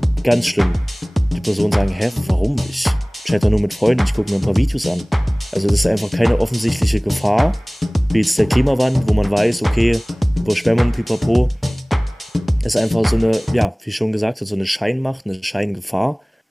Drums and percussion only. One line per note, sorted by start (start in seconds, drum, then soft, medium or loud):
0.03 kick loud
0.03 closed hi-hat medium
0.03 shaker soft
0.18 closed hi-hat soft
0.18 muted conga medium
0.18 shaker soft
0.31 open hi-hat loud
0.31 high conga medium
0.31 shaker medium
0.46 closed hi-hat soft
0.46 muted conga medium
0.46 shaker soft
0.60 kick loud
0.60 clap loud
0.60 closed hi-hat medium
0.60 shaker soft
0.74 kick medium
0.74 closed hi-hat soft
0.74 shaker soft
0.88 open hi-hat loud
0.88 shaker medium
1.02 closed hi-hat soft
1.02 muted conga medium
1.02 shaker soft
1.16 kick loud
1.16 closed hi-hat medium
1.16 shaker soft
1.31 closed hi-hat soft
1.31 high conga medium
1.31 shaker soft
1.45 open hi-hat loud
1.45 shaker medium
1.59 closed hi-hat soft
1.59 high conga medium
1.59 shaker soft
1.73 kick loud
1.73 clap loud
1.73 closed hi-hat medium
1.73 shaker soft
1.88 closed hi-hat soft
1.88 shaker soft
2.01 open hi-hat loud
2.01 shaker medium
2.16 closed hi-hat soft
2.16 high conga medium
2.16 low conga medium
2.16 shaker soft
2.30 kick loud
2.30 closed hi-hat medium
2.30 shaker soft
2.44 closed hi-hat soft
2.44 shaker soft
2.58 open hi-hat loud
2.58 muted conga medium
2.58 low conga medium
2.58 shaker medium
2.73 closed hi-hat soft
2.73 shaker soft
2.86 kick loud
2.86 clap loud
2.86 closed hi-hat medium
2.86 shaker soft
3.01 closed hi-hat soft
3.01 shaker soft
3.14 open hi-hat loud
3.14 shaker medium
3.29 closed hi-hat soft
3.29 muted conga medium
3.29 high conga medium
3.29 shaker soft
3.43 kick loud
3.43 closed hi-hat medium
3.43 shaker soft
3.58 closed hi-hat soft
3.58 shaker soft
3.71 open hi-hat loud
3.71 muted conga soft
3.71 shaker medium
3.86 closed hi-hat soft
3.86 high conga medium
3.86 shaker soft
3.99 kick loud
3.99 clap loud
3.99 closed hi-hat medium
3.99 shaker soft
4.14 closed hi-hat soft
4.14 shaker soft
4.27 open hi-hat medium
4.27 shaker medium
4.42 closed hi-hat soft
4.42 high conga medium
4.42 low conga medium
4.42 shaker soft
4.56 kick loud
4.56 closed hi-hat medium
4.56 shaker soft
4.70 closed hi-hat soft
4.70 shaker soft
4.84 open hi-hat loud
4.84 high conga medium
4.84 shaker medium
4.99 closed hi-hat soft
4.99 muted conga medium
4.99 shaker soft
5.12 kick loud
5.12 clap loud
5.12 closed hi-hat medium
5.12 shaker soft
5.27 kick medium
5.27 closed hi-hat soft
5.27 shaker soft
5.40 open hi-hat medium
5.40 shaker medium
5.55 closed hi-hat soft
5.55 muted conga medium
5.55 shaker soft
5.69 kick loud
5.69 closed hi-hat medium
5.69 shaker soft
5.84 closed hi-hat soft
5.84 high conga medium
5.84 shaker soft
5.97 open hi-hat loud
5.97 shaker medium
6.12 closed hi-hat soft
6.12 high conga medium
6.12 shaker soft
6.25 kick loud
6.25 clap loud
6.25 closed hi-hat medium
6.25 shaker soft
6.40 closed hi-hat soft
6.40 shaker soft
6.54 open hi-hat medium
6.54 shaker medium
6.68 closed hi-hat soft
6.68 high conga medium
6.68 low conga medium
6.68 shaker soft
6.82 kick loud
6.82 closed hi-hat medium
6.82 shaker soft
6.97 closed hi-hat soft
6.97 shaker soft
7.10 open hi-hat loud
7.10 muted conga medium
7.10 low conga medium
7.10 shaker medium
7.25 closed hi-hat soft
7.25 shaker soft
7.39 kick loud
7.39 clap loud
7.39 closed hi-hat medium
7.39 shaker soft
7.54 closed hi-hat soft
7.54 shaker soft
7.67 open hi-hat medium
7.67 shaker medium
7.82 closed hi-hat soft
7.82 muted conga medium
7.82 high conga medium
7.82 shaker soft
7.95 kick loud
7.95 closed hi-hat medium
7.95 shaker soft
8.10 closed hi-hat soft
8.10 high conga medium
8.10 shaker soft
8.23 open hi-hat loud
8.23 muted conga soft
8.23 shaker medium
8.38 closed hi-hat soft
8.38 high conga medium
8.38 low conga medium
8.38 shaker soft
8.52 kick loud
8.52 clap loud
8.52 closed hi-hat medium
8.52 shaker soft
8.67 closed hi-hat soft
8.67 shaker soft
8.80 open hi-hat medium
8.80 shaker medium
8.95 closed hi-hat soft
8.95 high conga medium
8.95 low conga medium
8.95 shaker soft
9.08 kick loud
9.08 closed hi-hat medium
9.08 shaker soft
9.24 clap soft
9.24 closed hi-hat soft
9.24 muted conga medium
9.24 shaker soft
9.37 open hi-hat loud
9.37 high conga medium
9.37 shaker medium
9.52 closed hi-hat soft
9.52 muted conga medium
9.52 shaker soft
9.65 kick loud
9.65 clap loud
9.65 closed hi-hat medium
9.65 shaker soft
9.80 kick medium
9.80 closed hi-hat soft
9.80 shaker soft
9.93 open hi-hat medium
9.93 shaker medium
10.09 closed hi-hat soft
10.09 muted conga medium
10.09 shaker soft
10.22 kick loud
10.22 closed hi-hat medium
10.22 shaker soft
10.36 closed hi-hat soft
10.36 high conga medium
10.36 shaker soft
10.50 open hi-hat loud
10.50 shaker medium
10.65 closed hi-hat soft
10.65 high conga medium
10.65 shaker soft
10.78 kick loud
10.78 clap loud
10.78 closed hi-hat medium
10.78 shaker soft
10.94 closed hi-hat soft
10.94 shaker soft
11.07 open hi-hat medium
11.07 shaker medium
11.22 closed hi-hat soft
11.22 high conga medium
11.22 low conga medium
11.22 shaker soft
11.35 kick loud
11.35 closed hi-hat medium
11.35 shaker soft
11.50 closed hi-hat soft
11.50 shaker soft
11.63 open hi-hat loud
11.63 muted conga medium
11.63 low conga medium
11.63 shaker medium
11.78 closed hi-hat soft
11.78 shaker soft
11.92 kick loud
11.92 clap loud
11.92 closed hi-hat medium
11.92 shaker soft
12.07 closed hi-hat soft
12.07 shaker soft
12.20 open hi-hat medium
12.20 shaker medium
12.35 closed hi-hat soft
12.35 muted conga medium
12.35 high conga loud
12.35 shaker soft
12.48 kick loud
12.48 closed hi-hat medium
12.48 shaker soft
12.63 closed hi-hat soft
12.63 shaker soft
12.76 open hi-hat loud
12.76 muted conga soft
12.76 shaker medium
12.91 closed hi-hat soft
12.91 high conga medium
12.91 shaker soft
13.05 kick loud
13.05 clap loud
13.05 closed hi-hat medium
13.05 shaker soft
13.20 closed hi-hat soft
13.20 shaker soft
13.33 open hi-hat loud
13.33 shaker medium
13.48 closed hi-hat soft
13.48 high conga medium
13.48 low conga medium
13.48 shaker soft
13.61 kick loud
13.61 closed hi-hat medium
13.61 shaker soft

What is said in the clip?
ganz schlimm. Die Person sagen, hä, warum? Ich chatte nur mit Freunden, ich gucke mir ein paar Videos an. Also das ist einfach keine offensichtliche Gefahr, wie jetzt der Klimawandel, wo man weiß, okay, Überschwemmung, pipapo, ist einfach so eine, ja, wie schon gesagt so eine Scheinmacht, eine Scheingefahr,